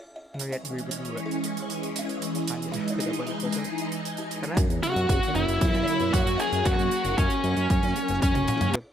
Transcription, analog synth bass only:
4.57 4.68 F#2 medium
4.70 4.81 E2 medium
4.96 5.07 F#2 medium
5.09 5.20 F#1 loud
5.35 5.46 F#1 loud
5.48 5.59 F#1 medium
5.61 5.72 F#2 loud
5.74 5.85 F#2 medium
6.00 6.11 F#2 medium
6.14 6.24 F#2 medium
6.26 6.37 F#2 medium
6.52 6.63 F#2 medium
6.66 6.77 F#2 loud
6.79 6.90 F#2 medium
7.05 7.16 F#1 medium
7.18 7.29 F#2 medium
7.44 7.55 F#2 medium
7.57 7.68 F#2 medium
7.70 7.81 F#2 loud
7.83 7.94 F#2 medium
8.09 8.20 F#1 medium
8.22 8.33 F#2 loud
8.35 8.46 F#1 medium
8.61 8.72 F#2 medium

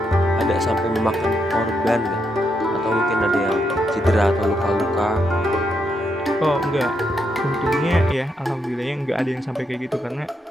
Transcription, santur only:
0.00 2.36 F4 medium
0.00 0.12 G4 medium
0.00 2.77 A4 medium
0.12 1.24 G4 medium
1.24 2.35 G4 medium
1.52 5.26 D4 medium
2.36 3.48 G4 medium
2.64 2.97 E4 medium
2.91 2.99 F4 medium
2.99 3.06 F4 medium
3.06 3.14 F4 medium
3.14 3.21 F4 soft
3.21 3.29 F4 medium
3.29 3.36 F4 medium
3.36 5.30 F4 medium
3.48 4.05 G4 medium
3.77 6.70 A4 medium
4.05 4.13 G4 medium
4.13 4.21 G4 soft
4.21 4.26 G4 medium
4.27 4.35 G4 soft
4.35 4.42 G4 soft
4.43 4.50 G4 soft
4.50 4.57 G4 medium
4.57 4.65 G4 soft
4.66 4.73 G4 medium
4.73 5.44 G4 soft
5.30 6.61 F4 medium
5.44 6.28 G4 medium
6.28 7.38 G4 medium
6.55 6.88 E4 medium
6.82 8.13 F4 medium
7.38 7.94 G4 medium
7.66 8.13 A4 medium
7.94 8.13 G4 medium

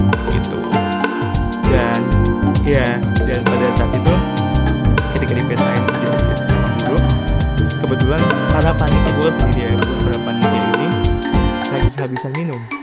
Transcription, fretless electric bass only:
0.30 0.38 A#1 medium
1.34 1.45 F1 medium
1.64 1.75 G1 medium
2.11 2.28 G1 medium
2.42 2.50 G2 medium
2.73 2.81 A#1 medium
3.77 3.87 F1 medium
4.07 4.17 C2 medium
4.54 4.71 C2 medium
4.85 4.93 G1 medium
5.15 5.23 D#2 medium
6.19 6.30 A#1 medium
6.49 6.60 C2 medium
6.98 7.14 C2 medium
7.28 7.35 G1 medium
7.58 7.66 D#2 medium
8.49 8.63 D#2 medium
8.61 8.81 G1 medium
8.79 8.87 C2 medium
8.92 9.02 G1 medium
9.40 9.56 G1 medium
9.70 9.78 G2 medium
10.00 10.08 A#1 medium
11.04 11.14 F1 medium
11.34 11.45 G1 loud
11.82 11.89 G1 medium

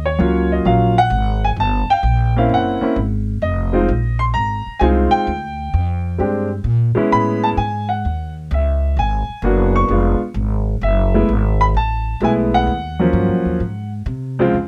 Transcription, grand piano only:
0.06 0.52 C#5 medium
0.19 0.64 F#3 medium
0.19 0.64 A#3 medium
0.19 0.65 C#4 medium
0.19 0.65 F4 medium
0.52 0.67 D#5 medium
0.65 0.94 F#3 medium
0.65 0.94 A#3 medium
0.65 0.94 C#4 medium
0.65 0.95 F4 medium
0.65 0.98 F5 medium
0.98 1.41 F#5 loud
1.44 1.49 G#5 loud
1.60 1.89 A5 loud
1.90 1.94 F5 medium
1.90 2.33 G5 loud
2.36 2.79 A#3 medium
2.36 2.79 C4 medium
2.36 2.80 C#4 medium
2.36 2.80 E4 medium
2.36 2.51 F5 medium
2.54 2.95 F#5 medium
2.81 2.95 A#3 medium
2.81 2.95 C4 medium
2.81 2.95 C#4 medium
2.81 2.96 E4 medium
3.42 4.16 D#5 medium
3.73 3.87 G#3 medium
3.73 3.87 C4 medium
3.73 3.88 D#4 medium
3.73 3.88 F4 medium
4.19 4.24 C6 medium
4.34 4.82 A#5 medium
4.79 5.27 G#3 medium
4.79 5.28 C4 medium
4.79 5.28 D#4 medium
4.79 5.28 F4 medium
4.79 4.87 G#5 medium
5.11 6.46 G5 loud
6.18 6.47 G#3 medium
6.18 6.47 C4 medium
6.18 6.48 D4 medium
6.18 6.48 G4 medium
6.95 7.54 G#3 medium
6.95 7.55 B3 medium
6.95 7.55 C#4 medium
6.95 7.56 E4 medium
7.12 7.45 B5 loud
7.44 7.49 A5 loud
7.57 7.87 G#5 medium
7.89 8.32 F#5 medium
8.54 9.00 E5 medium
8.99 9.72 G#5 medium
9.44 9.89 A#3 medium
9.44 9.89 B3 medium
9.44 9.89 D4 medium
9.44 9.89 F#4 medium
9.76 10.19 C#6 medium
9.90 10.18 G#3 medium
9.90 10.18 B3 medium
9.90 10.19 D4 medium
9.90 10.19 F4 medium
10.83 11.63 E5 medium
11.14 11.28 G#3 medium
11.14 11.28 A3 medium
11.14 11.28 B3 medium
11.14 11.28 E4 medium
11.61 11.66 B5 medium
11.77 12.19 A5 loud
12.22 12.68 G#3 medium
12.22 12.69 A3 medium
12.22 12.69 B3 medium
12.22 12.69 E4 medium
12.22 12.31 G#5 medium
12.54 13.89 F#5 medium
12.99 13.59 F3 medium
12.99 13.58 F#3 medium
12.99 13.59 A#3 medium
12.99 13.59 C#4 medium
14.39 14.53 C#2 medium
14.39 14.53 F3 medium
14.39 14.53 G#3 medium
14.39 14.54 C4 medium
14.39 14.54 F4 medium

